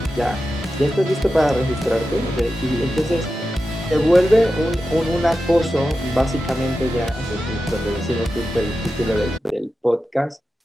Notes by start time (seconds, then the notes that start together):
0.05 C#2 C#3 G#3 C#4 E4 E5, kick, open hi-hat
0.33 C#2 C#3 G#3 C#4 E4 D5
0.48 G#3 C#4 E4
0.63 C#2 C#3 G#3 C#4 E4 C#5, snare, open hi-hat
0.77 G#3 C#4 E4
0.92 C#3 E5, muted distorted electric guitar stroke
1.06 G#3 C#4 E4, snare
1.22 C#2, kick, open hi-hat
1.36 G#3 C#4 E4
1.51 C#2 C#3 G#3 C#4 E4
1.65 G#3 C#4 E4
1.80 C#2 C#3 G#3 C#4 E4, snare, open hi-hat
1.95 G#3 C#4 E4
2.09 G#1 C#3 G#3 C#4 E4
2.24 G#3 C#4 E4
2.38 A1 A2 E3 A3 C#4 C#5, kick, open hi-hat
2.42 E4
2.67 A1 E3 A3 C#5
2.71 C#4 E4
2.83 A3 C#4 E4
2.97 A1 A2 E3 A3 C#4 E4, snare, open hi-hat
3.11 A3 C#4 E4
3.25 A2 D5, muted distorted electric guitar stroke
3.40 A3 C#4 E4
3.55 A1 E5, kick, open hi-hat
3.69 A3 C#4 E4
3.84 A1 E3 A3 C#4 E4 C#5
3.99 A3 C#4 E4
4.14 A1 A2 E3 A3 C#4 E4, snare, open hi-hat
4.29 A3 C#4 E4
4.43 A1 E3 A3 C#4 E4 B4
4.58 A3 C#4 E4
4.72 F1 F3 A3 C4 F4 E5, kick, open hi-hat
5.02 F1 F3 A3 C4 F4 D5
5.18 A3 C4 F4
5.32 F1 F3 A3 C4 F4 C5, snare, open hi-hat
5.46 A3 C4 F4
5.61 F2 E5, muted distorted electric guitar stroke
5.77 A3 C4 F4
5.91 F1, kick, open hi-hat
6.05 A3 C4 F4
6.20 F1 F3 A3 C4 F4, kick
6.34 A3 C4 F4
6.49 F1 F3 A3 C4 F4, snare, open hi-hat
6.64 A3 C4 F4
6.78 F1 F3 A3 C4 F4
6.92 A3 C4 F4
7.07 E1 E3 G3 B3 E4 B4, kick, crash
7.23 snare
7.36 E1 E3 G3 B3 E4 B4
7.52 G3 B3 E4
7.66 E1 E3 G3 B3 E4, snare, open hi-hat
7.81 G3 B3 E4
7.95 E2 C#5, muted distorted electric guitar stroke
8.10 G3 B3 E4
8.25 E1 D5, kick, open hi-hat
8.40 G3 B3 E4
8.54 E1 E3 G3 B3 E4 C#5
8.70 G3 B3 E4
8.83 E1 E3 G3 B3 E4, snare, open hi-hat
8.99 G3 B3 E4
9.13 E1 E3 G3 B3 E4 B4
9.29 G3 B3 E4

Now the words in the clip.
Ya, ¿ya estás listo para registrarte? O sea, y entonces se vuelve un, un, acoso, básicamente ya, donde decimos justo el título del, del podcast,